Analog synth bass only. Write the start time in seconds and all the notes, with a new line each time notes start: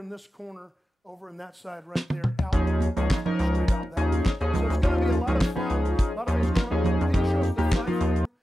2.53 D#2
2.97 C#2
3.40 C#2
3.97 D#2
4.41 D#2
4.55 C#2
4.70 D2
4.83 D#2
5.28 C#2
5.70 C#2
6.28 D#2
6.72 D#2
6.86 D#2
7.01 E2
7.14 F2
7.58 D#2
8.01 D#2